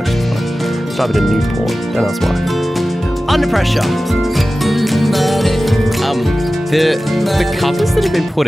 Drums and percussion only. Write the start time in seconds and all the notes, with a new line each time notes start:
0.06 kick, crash, shaker
0.20 shaker
0.47 shaker
0.60 snare, shaker
0.73 shaker
1.00 shaker
1.14 kick, shaker
1.27 shaker
1.40 kick, shaker
1.54 shaker
1.68 snare, shaker
1.82 shaker
2.08 shaker
2.22 kick, shaker
2.35 shaker
2.63 shaker
2.76 snare, shaker
2.89 shaker
3.03 kick
3.16 shaker
3.29 kick, shaker
3.43 shaker
3.56 kick, shaker
3.70 shaker
3.84 snare, shaker
3.97 shaker
4.10 kick
4.24 shaker
4.37 kick, shaker
4.51 shaker
4.78 shaker
4.91 snare, shaker
5.05 shaker
5.32 shaker
5.45 kick, shaker
5.59 shaker
5.72 kick, shaker
5.86 shaker
5.99 snare, shaker
6.13 shaker
6.26 kick
6.39 shaker
6.53 shaker
6.66 shaker
6.80 shaker
6.93 shaker
7.07 snare, shaker
7.20 shaker
7.34 kick, shaker
7.47 shaker
7.61 shaker
7.74 shaker
7.87 kick, shaker
8.01 shaker
8.14 snare, shaker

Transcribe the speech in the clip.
actually fine. I was driving to Newport. Don't ask why. Under pressure. Um, the the covers that have been put